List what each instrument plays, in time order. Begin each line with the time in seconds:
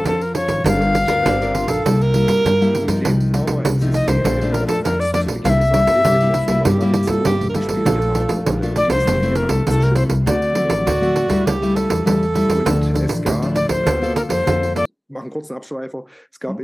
0.04 upright bass F2, nylon-string guitar F3 C#4 F4 C5, recorder A4, pandeiro
0.21 recorder A#4, pandeiro
0.35 nylon-string guitar C#4 F4 C5, recorder C#5, pandeiro
0.48 upright bass G#1, pandeiro
0.64 upright bass G1, nylon-string guitar G3 D4 F4 A#4, recorder F5, pandeiro
0.82 pandeiro
0.95 pandeiro
1.07 upright bass D2, nylon-string guitar D4 F4 A#4, pandeiro
1.25 upright bass G1, nylon-string guitar D3, tenor saxophone D4, pandeiro
1.41 tenor saxophone D4, nylon-string guitar D4 F4 A#4, pandeiro
1.54 tenor saxophone F4, pandeiro
1.68 upright bass A#1, tenor saxophone A4, pandeiro
1.86 upright bass C2, nylon-string guitar C3 G3 A#3 E4, pandeiro
2.01 tenor saxophone A#4, pandeiro
2.14 nylon-string guitar G3 A#3 E4, pandeiro
2.28 upright bass G2, pandeiro
2.45 upright bass G2, nylon-string guitar G2, pandeiro
2.61 nylon-string guitar G3 A#3 E4, pandeiro
2.75 pandeiro
2.88 upright bass G2, nylon-string guitar F3 D#4, pandeiro
3.05 upright bass C2, nylon-string guitar C3, pandeiro
3.20 pandeiro
3.34 nylon-string guitar F3 A3 D#4, pandeiro
3.47 upright bass C2, pandeiro
3.65 upright bass C2, nylon-string guitar C3, pandeiro
3.81 nylon-string guitar F3 A3 D#4, pandeiro
3.94 recorder D#5, pandeiro
4.07 upright bass C2, recorder C5, pandeiro
4.24 upright bass A#1, nylon-string guitar A#2 F3 A3 D4, pandeiro
4.41 nylon-string guitar F3 A3 D4, pandeiro
4.53 recorder A#4, pandeiro
4.66 upright bass F2, recorder A4, pandeiro
4.84 upright bass F2, nylon-string guitar F2 F3 A3 D4, recorder A#4, pandeiro
5.00 recorder D5, pandeiro
5.13 nylon-string guitar F3 A3 D4, recorder D5, pandeiro
5.27 upright bass A#1, pandeiro
5.45 upright bass C2, nylon-string guitar C3 G3 A#3 E4, recorder F5, pandeiro
5.50 recorder E5
5.61 pandeiro
5.74 nylon-string guitar G3 A#3 E4, pandeiro
5.87 upright bass G2, pandeiro
6.05 upright bass C2, nylon-string guitar G2, tenor saxophone G4, pandeiro
6.21 nylon-string guitar G3 A#3 E4, pandeiro
6.34 tenor saxophone E4, pandeiro
6.48 upright bass C2, nylon-string guitar G3 A#3 E4, pandeiro
6.65 upright bass G2, nylon-string guitar C3, tenor saxophone G4, pandeiro
6.81 nylon-string guitar G3 A#3 E4, pandeiro
6.94 pandeiro
7.07 upright bass G2, tenor saxophone A4, pandeiro
7.25 nylon-string guitar G2 G3 A#3 E4, upright bass G2, tenor saxophone G4, pandeiro
7.41 upright bass E1, pandeiro
7.49 tenor saxophone A#4
7.54 upright bass G1, nylon-string guitar G3 A#3 E4, tenor saxophone A4, pandeiro
7.68 upright bass A1, pandeiro
7.85 upright bass A#1, nylon-string guitar A#2 A3 D4 F4, pandeiro
8.02 pandeiro
8.15 nylon-string guitar A3 D4 F4, pandeiro
8.28 upright bass F2, pandeiro
8.46 upright bass A#1, nylon-string guitar F3, pandeiro
8.62 nylon-string guitar A3 D4 F4, pandeiro
8.76 recorder D5, pandeiro
8.88 upright bass C2, recorder C5, pandeiro
9.05 upright bass F1, nylon-string guitar F3 A3 C4 E4, pandeiro
9.22 nylon-string guitar A3 C4 E4, pandeiro
9.35 recorder A#4, pandeiro
9.49 upright bass C2, recorder A4, pandeiro
9.67 upright bass C2, nylon-string guitar C3 A3 C4 E4, recorder A4, pandeiro
9.82 recorder A#4, pandeiro
9.95 nylon-string guitar A3 C4 E4, recorder C5, pandeiro
10.09 upright bass C2, pandeiro
10.26 upright bass D2, nylon-string guitar D3 A3 C4 F#4, recorder D5, pandeiro
10.42 pandeiro
10.55 nylon-string guitar A3 C4 F#4, pandeiro
10.69 upright bass A1, pandeiro
10.86 upright bass D2, nylon-string guitar A2, tenor saxophone F#4, pandeiro
11.01 nylon-string guitar A3 C4 F#4, pandeiro
11.16 pandeiro
11.28 upright bass D2, nylon-string guitar G3 A3 E4, pandeiro
11.46 upright bass C#2, nylon-string guitar C#3, tenor saxophone G4, pandeiro
11.62 nylon-string guitar G3 A3 E4, pandeiro
11.75 tenor saxophone A4, pandeiro
11.89 upright bass E2, pandeiro
12.05 upright bass E2, nylon-string guitar C#3 G3 A3 E4, tenor saxophone A4, pandeiro
12.23 pandeiro
12.34 nylon-string guitar G3 A3 E4, pandeiro
12.49 upright bass E2, pandeiro
12.65 upright bass D2, nylon-string guitar D3 F3 A3 D4, pandeiro
12.83 pandeiro
12.94 nylon-string guitar F3 A3 D4, pandeiro
13.09 upright bass A1, pandeiro
13.25 upright bass D2, nylon-string guitar A2, pandeiro
13.42 nylon-string guitar F3 A3 D4, pandeiro
13.55 recorder D5, pandeiro
13.69 upright bass D2, recorder C5, pandeiro
13.86 upright bass D2, nylon-string guitar D3 A#3 F4 A4, pandeiro
14.02 nylon-string guitar A#3 F4 A4, pandeiro
14.16 recorder A#4, pandeiro
14.29 upright bass F2, recorder C5, pandeiro
14.46 upright bass F2, nylon-string guitar D3 A#3 F4 A4, pandeiro
14.63 pandeiro
14.75 nylon-string guitar A#3 F4 A4, recorder D5, pandeiro